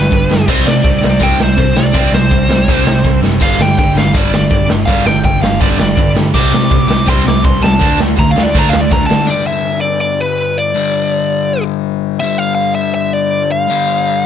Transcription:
Already playing: distorted electric guitar G2 D3 G3, lead electric guitar B4
0.10 picked electric bass G1, overdriven electric guitar G2 D3, kick, ride
0.27 picked electric bass G2, overdriven electric guitar G2 D3
0.31 snare
0.48 picked electric bass C2, overdriven electric guitar C3 G3 C4, kick, crash
0.64 picked electric bass C3, overdriven electric guitar C3 G3, lead electric guitar D5
0.68 snare
0.83 picked electric bass C2, overdriven electric guitar C3 G3, kick, ride
1.00 picked electric bass C2, overdriven electric guitar C3 G3, distorted electric guitar C4, snare
1.20 picked electric bass C2, overdriven electric guitar C3 G3 C4, lead electric guitar G5, kick, ride
1.39 overdriven electric guitar C3 G3, snare
1.43 lead electric guitar C5
1.56 picked electric bass C2, overdriven electric guitar C3 G3, kick, ride
1.75 picked electric bass C2, overdriven electric guitar C3 G3, lead electric guitar D5, snare
1.92 picked electric bass C2, overdriven electric guitar C3 G3 C4, kick, ride
2.11 picked electric bass C2, overdriven electric guitar C3 G3, lead electric guitar C5, snare
2.29 picked electric bass C2, overdriven electric guitar C3 G3, kick, ride
2.49 overdriven electric guitar C3 G3, distorted electric guitar C4, snare
2.68 picked electric bass C2, overdriven electric guitar C3 G3 C4, kick, ride
2.84 picked electric bass C2, overdriven electric guitar C3 G3, snare
3.04 picked electric bass C2, overdriven electric guitar C3 G3, kick, ride
3.22 picked electric bass F#1, overdriven electric guitar C3 G3, snare
3.39 picked electric bass G1, overdriven electric guitar G2 D3 G3, lead electric guitar F5, kick, crash
3.58 picked electric bass G2, overdriven electric guitar G2 D3, lead electric guitar G5, snare
3.77 picked electric bass G1, overdriven electric guitar G2 D3, lead electric guitar G5, kick, ride
3.95 picked electric bass G1, overdriven electric guitar G2 D3, distorted electric guitar G3, lead electric guitar F5, snare
4.13 picked electric bass G1, overdriven electric guitar G2 D3 G3, lead electric guitar D5, kick, ride
4.31 overdriven electric guitar G2 D3, lead electric guitar D5, snare
4.50 picked electric bass G1, overdriven electric guitar G2 D3, kick, ride
4.69 picked electric bass G1, overdriven electric guitar G2 D3, snare
4.86 picked electric bass G1, overdriven electric guitar G2 D3 G3, lead electric guitar F5, kick, ride
5.06 picked electric bass G1, overdriven electric guitar G2 D3, lead electric guitar G5, snare
5.23 picked electric bass G1, overdriven electric guitar G2 D3, lead electric guitar G5, kick, ride
5.40 overdriven electric guitar G2 D3, distorted electric guitar G3, lead electric guitar F5, snare
5.60 picked electric bass G1, overdriven electric guitar G2 D3 G3, lead electric guitar D5, kick, ride
5.79 picked electric bass G1, overdriven electric guitar G2 D3, lead electric guitar D5, snare
5.97 picked electric bass G1, overdriven electric guitar G2 D3, kick, ride
6.17 overdriven electric guitar G2 D3, picked electric bass G2, snare
6.34 picked electric bass C2, overdriven electric guitar C3 G3 C4, lead electric guitar D6, kick, crash
6.52 overdriven electric guitar C3 G3, picked electric bass C3, snare
6.71 picked electric bass C2, overdriven electric guitar C3 G3, kick, ride
6.88 picked electric bass C2, overdriven electric guitar C3 G3, distorted electric guitar C4, lead electric guitar D6, snare
6.93 distorted electric guitar C3
7.06 picked electric bass C2, overdriven electric guitar C3 G3 C4, lead electric guitar C6, kick, ride
7.25 overdriven electric guitar C3 G3, lead electric guitar D6, snare
7.44 picked electric bass C2, overdriven electric guitar C3 G3, lead electric guitar C6, kick, ride
7.62 picked electric bass C2, overdriven electric guitar C3 G3, lead electric guitar A5, snare
7.79 picked electric bass D2, overdriven electric guitar D3 A3 D4, kick, ride
7.99 picked electric bass D2, overdriven electric guitar D3 A3, snare
8.17 picked electric bass D2, overdriven electric guitar D3 A3, lead electric guitar A#5, kick, ride
8.31 lead electric guitar F5
8.36 overdriven electric guitar D3 A3, distorted electric guitar D4, snare
8.43 lead electric guitar D5
8.54 picked electric bass D2, overdriven electric guitar D3 A3 D4, kick, ride
8.59 lead electric guitar A#5
8.69 overdriven electric guitar D3 A3, lead electric guitar F5
8.73 picked electric bass D2, snare
8.81 lead electric guitar D5
8.90 picked electric bass D2, overdriven electric guitar D3 A3, lead electric guitar A#5, kick, ride
9.06 overdriven electric guitar D3 A3, lead electric guitar A5
9.10 picked electric bass D3, snare
9.26 overdriven electric guitar G2 D3 G3, lead electric guitar D5
9.47 lead electric guitar E5
9.81 lead electric guitar D5
10.01 lead electric guitar D5
10.20 lead electric guitar B4
10.58 lead electric guitar D5
10.74 overdriven electric guitar G2 D3 G3
12.20 overdriven electric guitar G2 D3 G3, lead electric guitar E5
12.38 lead electric guitar F5
12.55 lead electric guitar F5
12.75 lead electric guitar E5
12.94 lead electric guitar E5
13.13 lead electric guitar D5
13.52 lead electric guitar F5
13.68 overdriven electric guitar G2 D3 G3

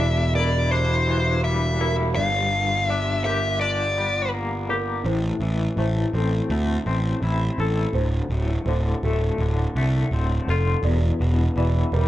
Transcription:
Already playing: picked electric bass E1, clean electric guitar E2, string section D3 G3 A#3 E4, lead electric guitar E5
0.00 clean electric guitar D4, felt piano D5
0.35 clean electric guitar E4, felt piano A#4, lead electric guitar D5
0.71 clean electric guitar D4, lead electric guitar C5
1.09 clean electric guitar E3
1.44 clean electric guitar G3, lead electric guitar E5
1.81 clean electric guitar E4, felt piano A#4
2.15 picked electric bass G1, clean electric guitar G2, string section F4, felt piano D5, lead electric guitar F5
2.89 clean electric guitar D4, felt piano D5, lead electric guitar E5
3.24 clean electric guitar G4, felt piano A#4, lead electric guitar E5
3.61 clean electric guitar D4, lead electric guitar D5
3.98 clean electric guitar G3
4.34 clean electric guitar A#3
4.69 clean electric guitar G4, felt piano A#4
5.05 picked electric bass A1, clean electric guitar A2, felt piano C5
5.40 picked electric bass A1, clean electric guitar E3
5.77 picked electric bass A1, clean electric guitar A3, felt piano C5
6.13 picked electric bass A1, clean electric guitar C4, felt piano A4
6.50 picked electric bass D2, clean electric guitar A3
6.86 picked electric bass A1, clean electric guitar C4
7.22 picked electric bass A1, clean electric guitar E4
7.58 picked electric bass A1, felt piano A4, clean electric guitar A4
7.93 picked electric bass D1, clean electric guitar D2, felt piano C5
8.30 picked electric bass D1, clean electric guitar A2
8.66 picked electric bass D1, clean electric guitar D3, felt piano C5
9.03 picked electric bass D1, clean electric guitar A3, felt piano A4
9.38 picked electric bass D1, clean electric guitar D3
9.75 picked electric bass C2, clean electric guitar A3
10.11 picked electric bass D1, clean electric guitar C4
10.47 picked electric bass F1, clean electric guitar F4, felt piano A4
10.83 picked electric bass E1, clean electric guitar E2, felt piano D5
11.20 picked electric bass E1, clean electric guitar B2
11.56 picked electric bass E1, clean electric guitar E3, felt piano D5
11.92 picked electric bass E1, clean electric guitar G3, felt piano A#4

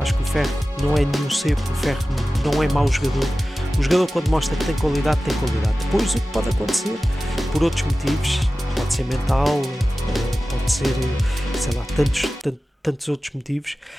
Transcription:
Already playing: string section F#3 C#4 G#4 C#5
0.10 detuned saw bass F#1, kick, closed hi-hat
0.27 closed hi-hat, shaker
0.36 snare
0.44 snare, closed hi-hat
0.53 shaker
0.62 kick, closed hi-hat, shaker
0.79 detuned saw bass F#1, closed hi-hat
0.88 shaker
0.96 kick, closed hi-hat, shaker
1.13 snare, closed hi-hat
1.22 snare, shaker
1.31 snare, closed hi-hat, shaker
1.40 snare
1.49 detuned saw bass F#1, kick, closed hi-hat
1.57 snare, closed hi-hat, shaker
1.66 detuned saw bass E1, snare, closed hi-hat, shaker
1.74 closed hi-hat
1.83 snare, closed hi-hat
1.92 snare, shaker
2.00 kick, closed hi-hat, open hi-hat, shaker
2.09 snare
2.17 detuned saw bass F#1, snare, closed hi-hat
2.27 closed hi-hat, shaker
2.35 kick, snare, closed hi-hat, shaker
2.44 snare, closed hi-hat
2.53 snare, closed hi-hat
2.61 high tom, shaker
2.70 closed hi-hat, mid tom, shaker
2.79 mid tom
2.87 detuned saw bass F#1, string section F#4 A4, kick, closed hi-hat, crash
3.04 closed hi-hat, ride bell, shaker
3.13 snare
3.22 snare, closed hi-hat
3.31 shaker
3.39 kick, closed hi-hat, ride bell, shaker
3.56 detuned saw bass F#1, closed hi-hat
3.65 shaker
3.74 kick, closed hi-hat, ride bell, shaker
3.91 snare, closed hi-hat
4.00 snare, shaker
4.08 closed hi-hat, ride bell, shaker
4.17 snare
4.26 detuned saw bass F#1, kick, closed hi-hat
4.35 closed hi-hat, shaker
4.43 detuned saw bass E1, closed hi-hat, ride bell, shaker
4.52 snare
4.60 snare, closed hi-hat
4.69 snare, shaker
4.77 kick, closed hi-hat, open hi-hat, ride bell, shaker
4.86 snare
4.95 detuned saw bass F#1, closed hi-hat
5.04 closed hi-hat, shaker
5.13 kick, closed hi-hat, ride bell, shaker
5.21 closed hi-hat
5.29 detuned saw bass A1, snare, closed hi-hat
5.39 shaker
5.47 detuned saw bass C#2, closed hi-hat, ride bell, shaker
5.65 detuned saw bass F#1, kick, closed hi-hat
5.82 closed hi-hat, ride bell, shaker
5.90 snare
5.99 snare, closed hi-hat
6.08 shaker
6.17 kick, closed hi-hat, ride bell, shaker
6.34 detuned saw bass F#1, closed hi-hat
6.43 shaker
6.51 kick, closed hi-hat, ride bell, shaker
6.68 snare, closed hi-hat
6.77 snare, shaker
6.86 closed hi-hat, ride bell, shaker
6.95 snare
7.03 detuned saw bass F#1, kick, closed hi-hat
7.12 closed hi-hat, shaker
7.20 detuned saw bass E1, closed hi-hat, ride bell, shaker
7.29 snare
7.38 snare, closed hi-hat
7.47 snare, shaker
7.55 kick, closed hi-hat, open hi-hat, ride bell, shaker
7.64 snare
7.73 detuned saw bass F#1, closed hi-hat
7.81 closed hi-hat, shaker
7.90 kick, closed hi-hat, ride bell, shaker
7.98 closed hi-hat
8.07 detuned saw bass F#1, snare, closed hi-hat
8.16 shaker
8.25 detuned saw bass C#2, closed hi-hat, ride bell, shaker
8.42 detuned saw bass F#1, string section B4, kick, closed hi-hat
8.59 closed hi-hat, ride bell, shaker
8.69 snare
8.77 snare, closed hi-hat
8.85 shaker
8.94 kick, closed hi-hat, ride bell, shaker
9.12 detuned saw bass F#1, closed hi-hat
9.20 shaker
9.29 kick, closed hi-hat, ride bell, shaker
9.46 snare, closed hi-hat
9.55 snare, shaker
9.64 closed hi-hat, ride bell, shaker
9.72 snare
9.81 detuned saw bass F#1, kick, closed hi-hat
9.90 closed hi-hat, shaker
9.98 detuned saw bass E1, closed hi-hat, ride bell, shaker
10.07 snare
10.15 snare, closed hi-hat
10.24 snare, shaker
10.33 kick, closed hi-hat, open hi-hat, ride bell, shaker
10.41 snare
10.50 detuned saw bass F#1, closed hi-hat
10.59 closed hi-hat, shaker
10.68 kick, closed hi-hat, ride bell, shaker
10.77 closed hi-hat
10.85 detuned saw bass A1, snare, closed hi-hat
10.94 shaker
11.02 detuned saw bass C#2, closed hi-hat, ride bell, shaker
11.20 detuned saw bass F#1, kick, closed hi-hat
11.37 closed hi-hat, ride bell, shaker
11.46 snare
11.54 snare, closed hi-hat
11.63 shaker
11.71 kick, closed hi-hat, ride bell, shaker
11.89 detuned saw bass F#1, closed hi-hat
11.98 shaker
12.06 kick, closed hi-hat, ride bell, shaker
12.24 snare, closed hi-hat
12.32 snare, shaker

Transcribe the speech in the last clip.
Acho que o Ferro não é nenhum cepo, o Ferro não é mau jogador. Um jogador, quando mostra que tem qualidade, tem qualidade. Depois, o que pode acontecer, por outros motivos, pode ser mental, uh, pode ser, sei lá, tantos, tantos, tantos outros motivos,